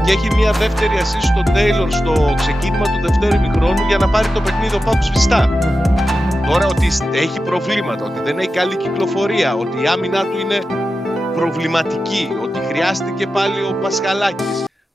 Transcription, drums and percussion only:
0.08 closed hi-hat medium
0.31 kick loud
0.31 closed hi-hat medium
0.54 clap loud
0.54 closed hi-hat medium
0.77 clap loud
0.77 closed hi-hat medium
1.00 clap medium
1.00 closed hi-hat medium
1.13 closed hi-hat medium
1.24 kick medium
1.24 closed hi-hat medium
1.47 kick loud
1.47 closed hi-hat medium
1.93 closed hi-hat medium
2.16 kick loud
2.16 closed hi-hat medium
2.39 clap loud
2.39 closed hi-hat medium
2.62 closed hi-hat medium
2.85 closed hi-hat medium
3.08 kick medium
3.08 closed hi-hat medium
3.31 kick loud
3.31 closed hi-hat medium
3.54 kick loud
3.77 closed hi-hat medium
4.00 kick loud
4.00 closed hi-hat medium
4.23 clap loud
4.23 closed hi-hat medium
4.46 clap loud
4.46 closed hi-hat medium
4.70 clap medium
4.70 closed hi-hat medium
4.82 closed hi-hat medium
4.93 kick medium
4.93 closed hi-hat medium
5.16 kick loud
5.16 closed hi-hat medium
5.39 kick loud
5.62 closed hi-hat medium
5.85 kick loud
5.85 closed hi-hat medium
5.97 clap medium
6.08 clap loud
6.08 closed hi-hat medium
6.31 closed hi-hat medium
6.54 closed hi-hat soft
6.62 closed hi-hat medium
6.70 closed hi-hat medium
6.77 kick medium
6.77 open hi-hat medium
14.39 closed hi-hat medium
14.39 crash loud

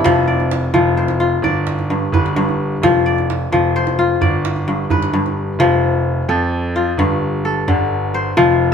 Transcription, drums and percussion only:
0.06 djembe slap medium
0.06 djembe bass medium
0.28 djembe slap soft
0.40 djembe slap soft
0.40 djembe tone medium
0.51 djembe slap medium
0.74 djembe bass medium
1.08 djembe slap soft
1.08 djembe tone soft
1.43 djembe bass medium
1.67 djembe slap medium
1.79 djembe tone soft
1.91 djembe slap soft
2.14 djembe bass medium
2.26 djembe slap soft
2.49 djembe tone soft
2.72 djembe slap soft
2.83 djembe slap medium
2.83 djembe bass medium
2.96 djembe slap soft
3.18 djembe tone soft
3.30 djembe slap medium
3.53 djembe slap soft
3.53 djembe bass medium
3.64 djembe slap soft
3.87 djembe slap soft
3.87 djembe tone soft
4.10 djembe slap soft
4.22 djembe slap soft
4.22 djembe bass medium
4.45 djembe slap medium
4.56 djembe slap soft
4.56 djembe tone soft
4.90 djembe bass medium
5.02 djembe slap medium
5.14 djembe slap soft
5.26 djembe tone medium

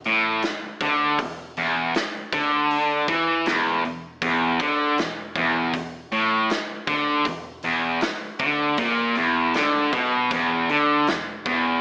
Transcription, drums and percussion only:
0.04 open hi-hat soft
0.42 snare loud
0.42 open hi-hat medium
0.81 kick loud
0.81 open hi-hat soft
1.19 kick medium
1.19 open hi-hat medium
1.57 open hi-hat soft
1.94 snare loud
1.94 open hi-hat medium
2.33 kick loud
2.33 open hi-hat medium
2.70 open hi-hat medium
3.08 kick medium
3.08 open hi-hat soft
3.46 snare loud
3.46 open hi-hat medium
3.85 open hi-hat medium
4.22 kick loud
4.22 open hi-hat medium
4.60 kick loud
4.60 open hi-hat soft
4.98 snare loud
4.98 open hi-hat medium
5.36 kick loud
5.36 open hi-hat soft
5.74 kick medium
5.74 open hi-hat medium
6.12 open hi-hat soft
6.50 snare loud
6.50 open hi-hat medium
6.87 kick loud
6.87 open hi-hat medium
7.25 kick medium
7.25 open hi-hat medium
7.63 open hi-hat soft
8.01 snare loud
8.01 open hi-hat medium
8.39 kick loud
8.39 open hi-hat medium
8.77 kick loud
8.77 open hi-hat medium
9.15 open hi-hat soft
9.54 snare loud
9.54 open hi-hat medium
9.93 kick medium
9.93 open hi-hat soft
10.31 kick loud
10.31 open hi-hat medium
10.69 open hi-hat soft
11.07 snare loud
11.07 open hi-hat medium
11.46 kick loud
11.46 open hi-hat soft

